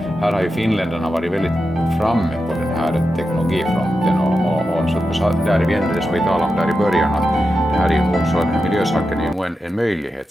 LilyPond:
<<
  \new Staff \with { instrumentName = "Grand piano" } { \time 3/4 \key e \minor \tempo 4 = 156 dis''4 e''4. r8 | e''8 fis''8 g''8. fis''16 e''8 d''8 | c''8 d''4~ d''16 c''16 b'8. a'16 | fis''8 g''8 a''8. g''16 fis''8 e''8 |
d''8 e''4~ e''16 d''16 c''8. b'16 | \key a \dorian e''8 fis''8 a''8 g''8 c'''8. b''16 | a''8. g''16 fis''8 a''8 g''8 fis''8 | e''8 fis''8 g''8. fis''16 e''8. d''16 | }
  \new Staff \with { instrumentName = "Grand piano" } { \clef bass \time 3/4 \key e \minor <e,, e,>4 <g b b'>4 <g b b'>4 | <e,, e,>8 <e b b'>8 <e,, e,>8 <e b b'>8 <e,, e,>8 <e b b'>8 | <e,, e,>8 <e c' a'>8 <e,, e,>8 <e c' a'>8 <e,, e,>8 <e c' a'>8 | <b,,, b,,>8 <dis c' fis'>8 <b,,, b,,>8 <dis c' fis'>8 <b,,, b,,>8 <dis c' fis'>8 |
<e,, e,>8 <e b g'>8 <e,, e,>8 <e b g'>8 <e,, e,>8 <e b g'>8 | \key a \dorian <c,, c,>8 <g c' a'>8 <c,, c,>8 <g c' a'>8 <c,, c,>8 <g c' a'>8 | <d,, d,>8 <fis c' a'>8 <d,, d,>8 <fis c' a'>8 <d,, d,>8 <fis c' a'>8 | <e,, e,>8 <e b g'>8 <c,, c,>8 <e a a'>8 <d,, d,>8 <d a fis'>8 | }
>>